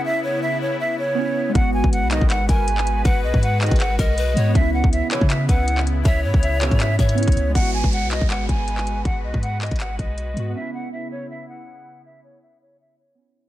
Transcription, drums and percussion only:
1.55 kick loud
1.55 closed hi-hat medium
1.84 kick medium
1.93 closed hi-hat medium
2.11 clap loud
2.11 closed hi-hat medium
2.21 kick loud
2.30 clap loud
2.30 closed hi-hat medium
2.49 kick medium
2.49 closed hi-hat medium
2.68 closed hi-hat medium
2.78 clap medium
2.87 closed hi-hat medium
3.05 kick loud
3.05 closed hi-hat medium
3.34 kick medium
3.43 closed hi-hat medium
3.61 clap loud
3.61 closed hi-hat soft
3.66 closed hi-hat medium
3.71 kick loud
3.71 closed hi-hat medium
3.76 closed hi-hat medium
3.80 clap loud
3.80 closed hi-hat medium
3.99 kick medium
3.99 closed hi-hat medium
4.18 closed hi-hat medium
4.37 closed hi-hat medium
4.55 kick loud
4.55 closed hi-hat medium
4.84 kick medium
4.93 closed hi-hat medium
5.11 clap loud
5.11 closed hi-hat medium
5.21 kick loud
5.30 clap loud
5.30 closed hi-hat medium
5.49 kick medium
5.49 closed hi-hat medium
5.68 closed hi-hat medium
5.78 clap medium
5.87 closed hi-hat medium
6.05 kick loud
6.05 closed hi-hat medium
6.34 kick medium
6.43 closed hi-hat medium
6.61 clap loud
6.61 closed hi-hat medium
6.61 open hi-hat medium
6.71 kick loud
6.71 closed hi-hat soft
6.80 clap loud
6.80 closed hi-hat medium
6.99 kick medium
6.99 closed hi-hat medium
7.09 closed hi-hat medium
7.18 closed hi-hat medium
7.23 closed hi-hat medium
7.28 kick loud
7.28 closed hi-hat medium
7.32 closed hi-hat medium
7.37 closed hi-hat medium
7.55 kick loud
7.55 closed hi-hat medium
7.84 kick medium
7.93 closed hi-hat medium
8.11 clap medium
8.11 closed hi-hat medium
8.21 kick medium
8.30 clap loud
8.30 closed hi-hat medium
8.49 kick medium
8.49 closed hi-hat medium
8.68 closed hi-hat medium
8.78 clap medium
8.87 closed hi-hat medium
9.05 kick loud
9.05 closed hi-hat medium
9.34 kick medium
9.43 closed hi-hat medium
9.61 clap loud
9.61 closed hi-hat soft
9.66 closed hi-hat medium
9.71 kick medium
9.71 closed hi-hat medium
9.76 closed hi-hat medium
9.80 clap loud
9.80 closed hi-hat medium
9.99 kick medium
9.99 closed hi-hat medium
10.18 closed hi-hat medium
10.37 closed hi-hat medium

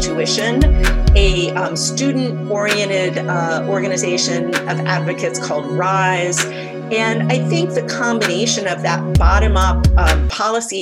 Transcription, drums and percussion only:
0.38 closed hi-hat medium
0.61 kick medium
0.61 closed hi-hat medium
0.85 clap loud
0.85 closed hi-hat medium
1.08 kick loud
2.69 clap loud
4.54 clap loud
6.39 clap loud
8.23 clap loud
9.15 kick loud
9.15 closed hi-hat medium
9.61 closed hi-hat medium
9.84 kick medium
9.84 closed hi-hat medium
10.07 clap loud
10.07 closed hi-hat medium

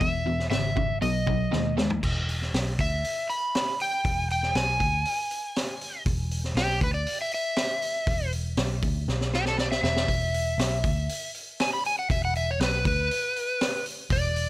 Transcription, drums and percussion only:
0.01 kick loud
0.01 open hi-hat soft
0.40 snare soft
0.51 snare loud
0.51 open hi-hat soft
0.77 kick medium
1.02 open hi-hat medium
1.27 kick medium
1.53 snare medium
1.78 snare medium
1.90 floor tom medium
2.03 kick loud
2.03 crash loud
2.29 open hi-hat soft
2.42 snare soft
2.54 snare loud
2.54 open hi-hat medium
2.79 kick loud
2.79 open hi-hat medium
3.04 open hi-hat medium
3.30 open hi-hat soft
3.55 snare loud
3.55 open hi-hat medium
3.80 open hi-hat medium
4.05 kick loud
4.05 open hi-hat medium
4.30 open hi-hat medium
4.43 snare soft
4.55 snare loud
4.55 open hi-hat medium
4.80 kick medium
4.80 open hi-hat medium
5.05 open hi-hat medium
5.31 open hi-hat medium
5.56 snare loud
5.56 open hi-hat medium
5.81 open hi-hat medium
6.06 kick loud
6.06 open hi-hat medium
6.31 open hi-hat medium
6.44 snare soft
6.57 snare loud
6.57 open hi-hat medium
6.81 kick loud
6.81 open hi-hat medium
7.07 open hi-hat medium
7.31 open hi-hat medium
7.56 snare loud
7.56 open hi-hat medium
7.82 open hi-hat medium
8.07 kick loud
8.07 open hi-hat medium
8.32 open hi-hat medium
8.57 snare loud
8.57 open hi-hat medium
8.83 kick loud
8.83 open hi-hat medium
9.08 snare medium
9.21 snare medium
9.34 snare medium
9.46 snare medium
9.58 snare medium
9.72 snare medium
9.84 snare medium
9.96 snare medium
10.08 kick medium
10.08 open hi-hat medium
10.34 open hi-hat medium
10.59 snare loud
10.59 open hi-hat medium
10.84 kick loud
10.84 open hi-hat medium
11.09 open hi-hat medium
11.34 open hi-hat medium
11.60 snare loud
11.60 open hi-hat medium
11.85 open hi-hat medium
12.10 kick loud
12.10 open hi-hat medium
12.35 open hi-hat medium
12.60 snare loud
12.60 open hi-hat medium
12.85 kick loud
12.85 open hi-hat medium
13.11 open hi-hat medium
13.36 open hi-hat medium
13.61 snare loud
13.61 open hi-hat medium
13.86 open hi-hat medium
14.10 kick loud
14.10 open hi-hat medium
14.36 open hi-hat medium

